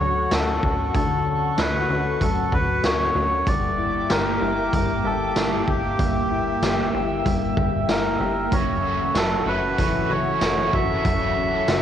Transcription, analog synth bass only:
0.00 D2
0.32 D2
0.63 D2
0.95 D2
1.58 D2
1.89 D2
2.21 D2
2.52 D2
2.84 D2
3.15 D2
3.47 G1
4.10 G1
4.42 G1
4.73 G1
5.04 G1
5.36 G1
5.68 G1
5.99 G1
6.62 G1
6.94 G1
7.26 G1
7.57 G1
7.89 G1
8.20 G1
8.52 F#1
9.15 F#1
9.46 F#1
9.79 F#1
10.10 F#1
10.41 F#1
10.73 F#1
11.05 F#1
11.68 F#1

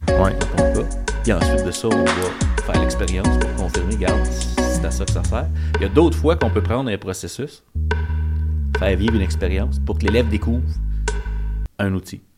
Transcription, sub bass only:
0.08 F#1
0.58 F#1
1.08 G#1
2.41 F#1
2.75 B1
3.25 A#1
3.75 B1
4.08 A#1
4.58 B1
5.08 B1
5.41 D#2
5.91 D#2
6.41 F2
7.75 D#2
8.08 D#2
8.58 C#2
9.08 D#2
9.41 C#2
9.91 D#2
10.41 D#2
10.75 G#1
11.25 G#1

